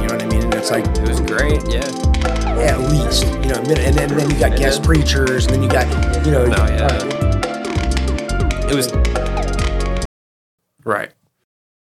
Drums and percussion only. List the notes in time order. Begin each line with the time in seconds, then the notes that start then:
0.09 closed hi-hat
0.20 finger snap, closed hi-hat
0.31 kick, closed hi-hat
0.41 closed hi-hat
0.52 finger snap, snare, closed hi-hat
0.63 closed hi-hat
0.74 finger snap, high tom
0.85 kick, closed hi-hat
0.95 closed hi-hat
1.06 closed hi-hat
1.17 closed hi-hat, high tom
1.28 finger snap, closed hi-hat
1.39 closed hi-hat
1.50 kick, closed hi-hat, high tom
1.55 closed hi-hat
1.60 closed hi-hat
1.66 closed hi-hat
1.71 closed hi-hat
1.82 finger snap, closed hi-hat
1.85 closed hi-hat
1.89 closed hi-hat
1.93 closed hi-hat
1.96 closed hi-hat
2.00 kick, closed hi-hat
2.04 closed hi-hat
2.14 finger snap, closed hi-hat
2.22 finger snap, snare, closed hi-hat
2.29 finger snap
2.36 finger snap, closed hi-hat
2.41 closed hi-hat
2.47 high tom
2.68 finger snap, kick, closed hi-hat
2.79 closed hi-hat
2.82 closed hi-hat
2.84 closed hi-hat
2.87 closed hi-hat
2.90 closed hi-hat
3.11 closed hi-hat
3.14 closed hi-hat
3.17 closed hi-hat
3.19 finger snap, kick, closed hi-hat, high tom
3.33 closed hi-hat
3.43 finger snap
3.49 closed hi-hat
3.54 closed hi-hat
3.65 closed hi-hat
3.69 closed hi-hat
3.72 finger snap, closed hi-hat
3.76 closed hi-hat
3.80 closed hi-hat
3.81 closed hi-hat
3.83 kick, closed hi-hat
3.87 closed hi-hat
3.92 closed hi-hat
3.94 finger snap, snare, closed hi-hat
3.98 closed hi-hat
4.01 closed hi-hat
4.09 closed hi-hat
4.19 closed hi-hat
4.22 closed hi-hat, high tom
4.27 finger snap, closed hi-hat
4.30 closed hi-hat
4.41 kick, closed hi-hat
4.62 closed hi-hat, high tom
4.73 closed hi-hat
4.84 kick, closed hi-hat
4.95 finger snap, closed hi-hat, high tom
5.06 closed hi-hat
5.16 closed hi-hat
5.27 finger snap, closed hi-hat
5.38 kick, closed hi-hat
5.49 finger snap, closed hi-hat
5.54 closed hi-hat
5.70 snare, closed hi-hat
5.81 finger snap, closed hi-hat
5.92 closed hi-hat, high tom
5.97 kick
6.03 finger snap, closed hi-hat
6.13 closed hi-hat
6.24 closed hi-hat
6.46 closed hi-hat
6.53 finger snap, closed hi-hat
6.57 kick, closed hi-hat
6.60 closed hi-hat
6.67 closed hi-hat
6.78 closed hi-hat
6.89 finger snap, closed hi-hat
7.00 closed hi-hat
7.11 finger snap, closed hi-hat
7.21 kick, closed hi-hat
7.32 closed hi-hat
7.43 finger snap, snare, closed hi-hat
7.54 closed hi-hat
7.65 finger snap, closed hi-hat, high tom
7.67 finger snap
7.70 finger snap, high tom
7.73 finger snap
7.75 finger snap, kick, closed hi-hat, high tom
7.78 finger snap
7.81 finger snap, high tom
7.83 finger snap
7.91 closed hi-hat
7.97 finger snap, closed hi-hat
8.08 closed hi-hat, high tom
8.18 finger snap, closed hi-hat
8.29 closed hi-hat
8.40 kick, closed hi-hat, high tom
8.51 finger snap, closed hi-hat
8.62 closed hi-hat
8.72 finger snap, closed hi-hat
8.83 closed hi-hat
8.89 closed hi-hat
8.94 kick
9.05 finger snap, closed hi-hat
9.16 snare, closed hi-hat
9.26 finger snap, closed hi-hat
9.37 closed hi-hat, high tom
9.43 closed hi-hat
9.48 closed hi-hat
9.53 closed hi-hat
9.59 finger snap, kick, closed hi-hat
9.62 finger snap
9.64 finger snap
9.67 finger snap
9.80 finger snap, closed hi-hat
9.86 finger snap
9.97 finger snap
10.02 closed hi-hat